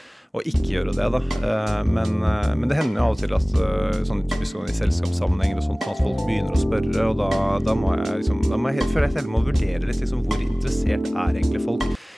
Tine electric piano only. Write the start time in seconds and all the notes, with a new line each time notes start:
0.51 A3 C4
0.55 D4 E4
0.60 G4
3.51 A3 C4
3.55 E3 D4
3.60 A4
5.43 F5
5.81 G4 E5 G5
6.01 E4 C5
6.18 D4 B4 A5
6.38 C4 A4
6.53 A3 C4 D4 E4
6.58 G4
7.66 A3 C4 D4 E4
7.70 A4
7.86 A3 C4 D4 E4
7.90 G4
8.41 G#3 C4 D4 E4
8.45 A3 G4
10.65 A3 C4 D4 E4
10.69 A4
10.86 A3 C4 D4 E4
10.90 A4
11.40 A3 C4 D4 E4
11.45 F4
11.51 G4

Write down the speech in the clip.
å ikke gjøre det, da. Eh, Men, eh, men det hender jo av og til at eh, sånn typisk i selskapssammenhenger og sånt, at folk begynner å spørre, og da, da må jeg liksom da må jeg, føler jeg jeg må vurdere litt liksom, hvor interessert er egentlig folk